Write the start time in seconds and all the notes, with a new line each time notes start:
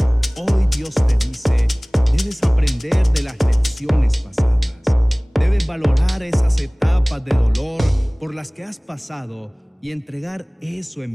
0.23 open hi-hat, maracas
0.36 maracas
0.48 kick, maracas
0.72 open hi-hat, maracas
0.85 maracas
0.97 kick, maracas
1.09 maracas
1.21 open hi-hat, maracas
1.33 maracas
1.45 kick, maracas
1.58 maracas
1.70 open hi-hat, maracas
1.83 maracas
1.94 kick, maracas
2.06 open hi-hat
2.18 open hi-hat, maracas
2.31 maracas
2.43 kick, maracas
2.67 open hi-hat, maracas
2.80 maracas
2.92 kick, maracas
3.04 maracas
3.16 open hi-hat, maracas
3.28 maracas
3.40 kick, maracas
3.53 maracas
3.65 open hi-hat, maracas
3.77 maracas
3.89 kick
4.14 open hi-hat
4.38 kick
4.62 open hi-hat
4.87 kick
5.11 open hi-hat
5.36 kick
5.60 open hi-hat
5.84 kick
5.97 open hi-hat
6.09 open hi-hat
6.33 kick
6.58 open hi-hat
6.82 kick
7.06 open hi-hat
7.31 kick
7.55 open hi-hat
7.80 kick, floor tom, open hi-hat